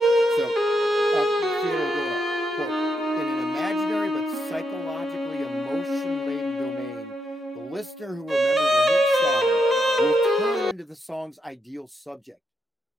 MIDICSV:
0, 0, Header, 1, 2, 480
1, 0, Start_track
1, 0, Key_signature, -5, "major"
1, 0, Tempo, 1153846
1, 724, Tempo, 1271186
1, 1203, Time_signature, 4, 2, 24, 8
1, 1204, Tempo, 1315789
1, 2164, Tempo, 1273885
1, 2644, Tempo, 1382488
1, 3124, Tempo, 1125704
1, 4152, End_track
2, 0, Start_track
2, 0, Title_t, "Viola"
2, 0, Program_c, 0, 41
2, 0, Note_on_c, 0, 70, 87
2, 232, Note_on_c, 0, 68, 83
2, 241, Note_off_c, 0, 70, 0
2, 591, Note_on_c, 0, 66, 72
2, 597, Note_off_c, 0, 68, 0
2, 719, Note_off_c, 0, 66, 0
2, 720, Note_on_c, 0, 65, 70
2, 1077, Note_off_c, 0, 65, 0
2, 1080, Note_on_c, 0, 63, 61
2, 1200, Note_off_c, 0, 63, 0
2, 1205, Note_on_c, 0, 63, 68
2, 1674, Note_off_c, 0, 63, 0
2, 1683, Note_on_c, 0, 61, 58
2, 2887, Note_off_c, 0, 61, 0
2, 3120, Note_on_c, 0, 73, 78
2, 3233, Note_off_c, 0, 73, 0
2, 3236, Note_on_c, 0, 75, 92
2, 3360, Note_off_c, 0, 75, 0
2, 3368, Note_on_c, 0, 73, 81
2, 3479, Note_on_c, 0, 72, 91
2, 3486, Note_off_c, 0, 73, 0
2, 3599, Note_on_c, 0, 70, 80
2, 3601, Note_off_c, 0, 72, 0
2, 3720, Note_off_c, 0, 70, 0
2, 3725, Note_on_c, 0, 72, 89
2, 3840, Note_on_c, 0, 70, 77
2, 3842, Note_off_c, 0, 72, 0
2, 3953, Note_on_c, 0, 68, 81
2, 3960, Note_off_c, 0, 70, 0
2, 4077, Note_on_c, 0, 66, 98
2, 4078, Note_off_c, 0, 68, 0
2, 4152, Note_off_c, 0, 66, 0
2, 4152, End_track
0, 0, End_of_file